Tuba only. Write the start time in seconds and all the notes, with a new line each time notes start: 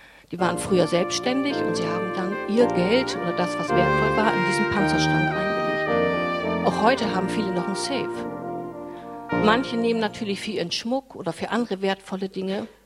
0.39 A#1
1.50 A1
2.59 A#1
3.69 D2
4.78 D#2
5.88 F2
6.43 F2
7.00 A#1
8.15 F1
9.31 A#1